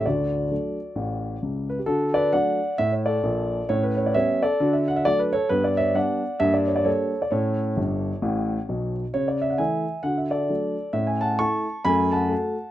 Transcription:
X:1
M:4/4
L:1/16
Q:"Swing" 1/4=132
K:D
V:1 name="Grand piano"
[FAd]12- [FAd]2 B G | [FA]2 [Bd]2 [df]4 e c [Ad]6 | c B c d [ce]2 [Ad]3 e f e d B [Ac]2 | B d [ce]2 [df]4 e d c d [Ac]3 d |
[Ac]12- [Ac]2 z2 | [K:A] c d e f [eg]4 f e [Ad]6 | e g [fa]2 [ac']4 [gb]2 [fa]6 |]
V:2 name="Grand piano" clef=bass
[D,,D,]4 [F,A,D]4 [A,,,A,,]4 [C,,C,]4 | D,4 [F,A,D]4 A,,4 [_B,,,_B,,]4 | [A,,C]4 [G,B,C]4 [D,F]4 [F,A,D]4 | [G,,B,]4 [G,B,D]4 [G,,_B,]4 [G,B,D]4 |
[A,,C]4 [G,,,G,,]4 [A,,,A,,]4 [B,,,B,,]4 | [K:A] C,4 [E,A,E]4 [D,F]4 [F,A,D]4 | [A,,C]4 [A,E]4 [F,,A,]4 [A,F]4 |]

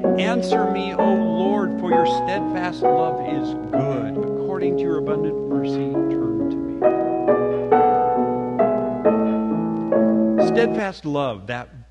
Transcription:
X:1
M:4/4
L:1/8
Q:1/4=67
K:Bmix
V:1 name="Grand piano"
[Fc] [Af] [ca]2 [Bg]2 [Bf]2 | [Ge]3 z4 [Fd] | [G=d] [Af]2 [Ge] [A^d]2 [Ec] [Fd] |]
V:2 name="Grand piano" clef=bass
F,, C A, C B,, D F D | C, G, C, G, C, E C E | B,, B, B,, G, A,, E, A,, E, |]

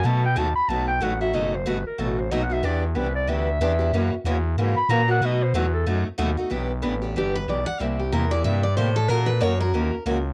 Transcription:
X:1
M:4/4
L:1/8
Q:"Swing" 1/4=186
K:Bphr
V:1 name="Clarinet"
a g a b a g f e | ^d c B ^A =A c (3d f e | d F B d e4- | e2 z3 b ^a f |
^d c B A2 z3 | [K:Clyd] z8 | z8 | z8 |]
V:2 name="Steel-string acoustic guitar"
z8 | z8 | z8 | z8 |
z8 | [K:Clyd] z4 G B d f | e G _B d e d c A | ^A B ^c A3 z2 |]
V:3 name="Steel-string acoustic guitar"
[B,,F,A,^DF] z [B,,F,A,DF] z [B,,F,A,DF] z [B,,F,A,DF] [A,DF] | [B,,F,A,^DF] z [B,,F,A,DF] z [B,,F,A,DF] z [B,,F,A,DF] [A,DF] | [E,B,DG] z [E,B,DG] z [E,B,DG] z [E,B,DG] [B,DG] | [^C,E,^A,^CF] z [C,E,A,CF] z [C,E,A,CF] z [C,E,A,CF] [A,CF] |
[B,,F,A,^DF] z [B,,F,A,DF] z [B,,F,A,DF] z [B,,F,A,DF] [A,DF] | [K:Clyd] [E,B,DG] z [E,B,DG] [B,DG] [E,B,DG] z [E,B,DG] z | [C,G,_B,EG] z [C,G,B,EG] [B,EG] [C,G,B,EG] z [C,G,B,EG] z | [E,^A,^CF^A] z [E,A,CFA] [CFA] [E,A,CFA] z [E,A,CFA] z |]
V:4 name="FM bass" clef=bass
B,,2 ^D,, D,, B,,,2 A,,,2 | F,,,2 G,,, G,,, A,,,2 B,,,2 | E,,2 C,,2 D,,2 E,,2 | F,, F,, E,,2 ^G,, G,, ^A,,2 |
B,,2 E,,2 F,, F,, ^D,, D,, | [K:Clyd] B,,,2 A,,,2 G,,,2 B,,, B,,, | C,,2 E,,2 G,,2 A,,2 | ^A,,2 F,,2 ^D,, D,, ^C,,2 |]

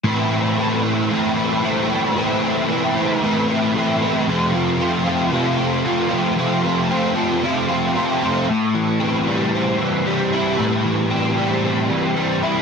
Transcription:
X:1
M:4/4
L:1/8
Q:1/4=114
K:Am
V:1 name="Overdriven electric guitar"
[A,,E,A,CE] [A,CE] [E,A,CE] [A,CE] [A,,E,A,CE] [A,CE] [E,A,CE] [A,CE] | [A,,E,A,CE] [A,CE] [E,A,CE] [A,CE] [A,,E,A,CE] [A,CE] [E,A,CE] [A,CE] | [F,,C,F,A,CF] [F,A,CF] [F,A,CF] [F,A,CF] [F,,C,F,A,CF] [F,A,CF] [F,A,CF] [F,A,CF] | [F,,C,F,A,CF] [F,A,CF] [F,A,CF] [F,A,CF] [F,,C,F,A,CF] [F,A,CF] [F,A,CF] [F,A,CF] |
A,, E, C G, C E, G, E | A,, E, C G, C E, G, E |]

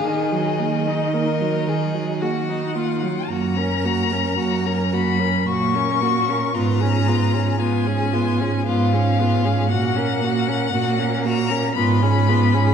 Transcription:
X:1
M:3/4
L:1/16
Q:1/4=56
K:Ebm
V:1 name="Violin"
e8 g4 | [K:F#] a6 b2 c'4 | a4 g4 e4 | f6 a2 b4 |]
V:2 name="Violin"
A4 B2 A2 G2 F2 | [K:F#] F A F A F A F A F A F A | E G E G E G E G E G E G | F A F A F A F A E G E G |]
V:3 name="Viola"
E, G, B, E B, G, E, G, B, E B, G, | [K:F#] A, C A, C A, C A, C A, C A, C | B, C B, C B, C B, C B, C B, C | A, C A, C A, C A, C B, C B, C |]
V:4 name="Cello" clef=bass
E,12 | [K:F#] F,,4 F,,4 A,,4 | G,,4 G,,4 G,,4 | A,,4 A,,4 G,,4 |]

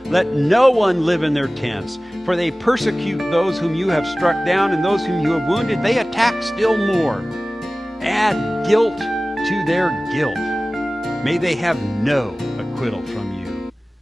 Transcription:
X:1
M:4/4
L:1/8
Q:"Swing" 1/4=88
K:Dm
V:1 name="Pedal steel guitar"
z8 | z d2 f g g2 f- | f2 d d4 z | f2 g a a2 g f- |
f z6 z |]
V:2 name="Steel-string acoustic guitar"
[A,,D,A,CFA] [A,CFA] [A,CFA] [A,CFA] [A,,D,A,CFA] [A,CFA] [A,CFA] [A,CFA] | [D,A,DFA] [DFA] [A,DFA] [DFA] [D,A,DFA] [DFA] [A,DFA] [DFA] | [B,,D,B,CFB] [B,CFB] [B,CFB] [B,CFB] [B,,D,B,CFB] [B,CFB] [B,CFB] [B,CFB] | [D,A,DFA] [DFA] [A,DFA] [DFA] [D,A,DFA] [DFA] [A,DFA] [DFA] |
[B,,D,B,CFB] [B,CFB] [B,CFB] [B,CFB] [B,,D,B,CFB] [B,CFB] [B,CFB] [B,CFB] |]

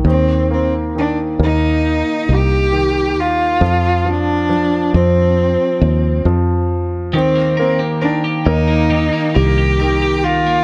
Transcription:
X:1
M:4/4
L:1/16
Q:1/4=68
K:Eblyd
V:1 name="Clean electric guitar"
z16 | z16 | [E,G] B, B G B G B B, [E,G] B, B G B G B B, |]
V:2 name="Cello"
C2 C2 D2 E4 G4 F2- | F2 D4 C6 z4 | C2 C2 D2 E4 G4 F2 |]
V:3 name="Grand piano" clef=bass
E,2 B,2 E,2 B,6 E,4 | F,2 F,2 F,2 F,6 F,4 | E,2 B,2 E,2 B,6 E,4 |]
V:4 name="Fingered electric bass" clef=bass
E,,6 E,,3 z C,,4 E,,2 | F,,6 F,,3 z E,,2 F,,4 | E,,6 E,,3 z C,,6 |]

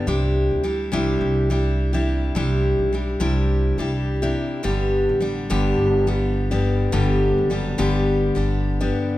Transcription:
X:1
M:4/4
L:1/16
Q:"Swing 16ths" 1/4=105
K:Clyd
V:1 name="Steel-string acoustic guitar"
[C,G,DEG]4 [G,DEG]2 [C,G,DEG]4 [G,DEG]3 [C,G,DEG]3 | [C,G,DEG]4 [G,DEG]2 [C,G,DEG]4 [G,DEG]3 [C,G,DEG]3 | [G,,D,G,B,DG]4 [G,B,DG]2 [G,,D,G,B,DG]4 [G,B,DG]3 [G,,D,G,B,DG]3 | [G,,D,G,B,DG]4 [G,B,DG]2 [G,,D,G,B,DG]4 [G,B,DG]3 [G,,D,G,B,DG]3 |]
V:2 name="Upright bass" clef=bass
C,,3 D,,3 C,,2 C,,8 | C,,3 B,,,3 C,,4 C,,4 z2 | G,,,3 A,,,3 G,,,2 G,,,8 | G,,,3 F,,,3 G,,,4 G,,,4 z2 |]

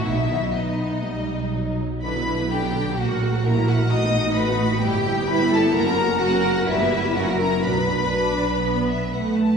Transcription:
X:1
M:4/4
L:1/16
Q:1/4=126
K:Bphr
V:1 name="Violin section"
e4 ^d8- d2 z2 | [K:Bm] b4 g4 f4 ^a2 f2 | ^d'4 b4 g4 b2 a2 | ^a4 f4 e4 f2 a2 |
b8- b2 e2 f2 a2 |]
V:2 name="Violin section"
E4 ^D8- D2 z2 | [K:Bm] B4 G4 F4 ^A2 F2 | ^d4 B4 G4 B2 A2 | ^A4 F4 E4 F2 A2 |
B12 z4 |]
V:3 name="Cello section"
^D12- D2 z2 | [K:Bm] E4 D4 F4 E4 | ^D4 F4 G4 E4 | F4 ^A4 B4 A4 |
B12- B2 z2 |]
V:4 name="Viola section"
[^D,B,] [F,^D] [D,B,] [F,D] B,4 G,4 F,4 | [K:Bm] [D,D] [F,B,] [D,D] [F,B,] [D,D] [F,B,] [D,D] [F,B,] [^A,F] [F,^A] [A,F] [F,A] [A,F] [F,A] [A,F] [F,A] | [A,F] [B,^D] [A,F] [B,D] [A,F] [B,D] [A,F] [B,D] [G,E] [B,G] [G,E] [B,G] [G,E] [B,G] [G,E] [B,G] | [^A,F] [C^A] [A,F] [CA] [A,F] [CA] [A,F] [CA] [G,E] [B,G] [G,E] [B,G] [CE] [A,F] [CE] [A,F] |
[F,D] [B,F] [F,D] [B,F] D4 B,4 A,4 |]
V:5 name="Double bass section" clef=bass
B,,,16- | [K:Bm] B,,,8 ^A,,,8 | A,,,8 G,,,8 | F,,,8 G,,,4 F,,,4 |
B,,,12- B,,,2 z2 |]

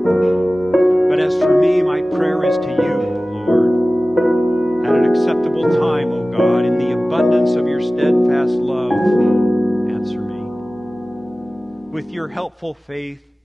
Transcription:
X:1
M:4/4
L:1/8
Q:1/4=80
K:G#m
V:1 name="Grand piano"
A2 c2 d2 z c | B4 B2 G2 | A2 c2 d2 z2 | [G,,F,G,B,DBg]8 |]
V:2 name="Grand piano"
F,,2 [F,DF]2 [F,DF]2 [F,DF]2 | G,,2 [F,B,E]2 [F,B,E]2 [F,B,E]2 | B,,,2 [F,B,D]2 [F,B,D]2 [F,B,D]2 | z8 |]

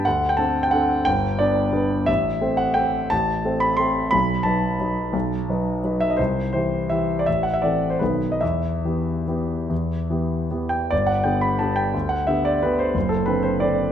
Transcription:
X:1
M:3/4
L:1/16
Q:1/4=174
K:Em
V:1 name="Grand piano"
f3 g a3 g f4 | g4 d4 z4 | e6 f2 g4 | a6 b2 c'4 |
b4 a8- | a8- a2 e ^d | c4 c4 e3 d | e2 f e d3 c B3 ^d |
e12- | e8 z2 g2 | [K:G] d2 f2 g2 b2 a2 g2- | g2 f2 e2 d2 B2 c2- |
c2 A2 B2 c2 d4 |]
V:2 name="Grand piano"
D,,4 [CDA]4 [CDA]4 | G,,,4 [B,DB]4 [B,DB]4 | A,,,4 [A,Cc]4 [A,Cc]4 | A,,,4 [A,Cc]4 [A,Cc]4 |
B,,,4 [F,^DB]4 [F,DB]4 | B,,,4 [F,^DB]4 [F,DB]4 | C,,4 [E,EG]4 [E,EG]4 | A,,,4 [E,CA]4 [B,,,^D,B,A]4 |
E,,4 [E,B,G]4 [E,B,G]4 | E,,4 [E,B,G]4 [E,B,G]4 | [K:G] G,,,4 [D,B,G]4 [D,B,G]4 | D,,4 [D,B,G]4 [D,B,G]4 |
F,,,4 [D,CA]4 [D,CA]4 |]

